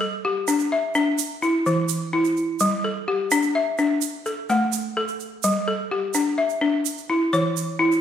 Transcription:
Already playing: balafon G3
0.01 balafon A4
0.25 balafon G4
0.48 balafon D4, shaker
0.59 shaker
0.72 balafon E5
0.95 balafon D4, shaker
1.18 shaker
1.42 balafon E4, shaker
1.66 balafon E3, shaker
1.89 shaker
2.13 balafon E4
2.25 shaker
2.37 shaker
2.60 balafon G3, shaker
2.84 balafon A4
3.08 balafon G4
3.31 balafon D4, shaker
3.43 shaker
3.55 balafon E5
3.78 balafon D4, shaker
4.01 shaker
4.26 balafon A4, shaker
4.49 balafon A3 F#5, shaker
4.72 shaker
4.97 balafon A4
5.08 shaker
5.20 shaker
5.43 balafon G3, shaker
5.68 balafon A4
5.91 balafon G4
6.14 balafon D4, shaker
6.38 balafon E5
6.49 shaker
6.61 balafon D4
6.85 shaker
6.98 shaker
7.10 balafon E4
7.33 balafon E3 C#5, shaker
7.57 shaker
7.79 balafon E4
7.92 shaker

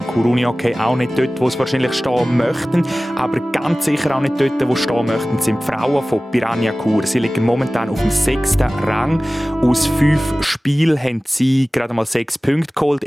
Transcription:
Already playing: steel-string acoustic guitar E3, duduk C4
0.00 steel-string acoustic guitar G3 C4 E4 A4
0.73 steel-string acoustic guitar G3 C4 E4 A4
1.09 steel-string acoustic guitar G3 C4 E4 A4
1.45 steel-string acoustic guitar G3 C4 E4 A4
1.81 steel-string acoustic guitar G3 C4 E4 A4
1.85 duduk G4
2.17 steel-string acoustic guitar C3 E3 G3 D4 E4 C5, duduk E4
2.90 steel-string acoustic guitar G3 D4 E4 C5
3.62 steel-string acoustic guitar G3 D4 E4 C5
3.67 duduk D4
3.98 steel-string acoustic guitar G3 D4 E4 C5
4.35 steel-string acoustic guitar G3 D4 E4 C5
4.71 steel-string acoustic guitar G3 C4 E4 A4
5.07 steel-string acoustic guitar A2 E3 G3 C4 E4 A4
5.12 duduk C4
5.78 steel-string acoustic guitar G3 C4 E4 A4
6.51 steel-string acoustic guitar G3 C4 E4 A4
6.87 steel-string acoustic guitar G3 C4 E4 A4
7.22 steel-string acoustic guitar G3 C4 E4 A4
7.59 steel-string acoustic guitar G3 C4 E4 A4
7.96 upright bass G1, steel-string acoustic guitar G3 D4 F4 B4
8.35 duduk G4
8.51 upright bass G1
8.68 upright bass G1, steel-string acoustic guitar G3 D4 B4, duduk F4
9.07 duduk E4
9.77 upright bass G1, steel-string acoustic guitar D4 B4
10.14 steel-string acoustic guitar G3 D4 B4

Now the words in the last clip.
Kuruni, okay, auch nicht dort, wo sie wahrscheinlich stehen möchten, aber ganz sicher auch nicht dort, wo sie stehen möchten, sind die Frauen von Piranha Kur. Sie liegen momentan auf dem sechsten Rang. Aus fünf Spielen haben sie gerade mal sechs Punkte geholt.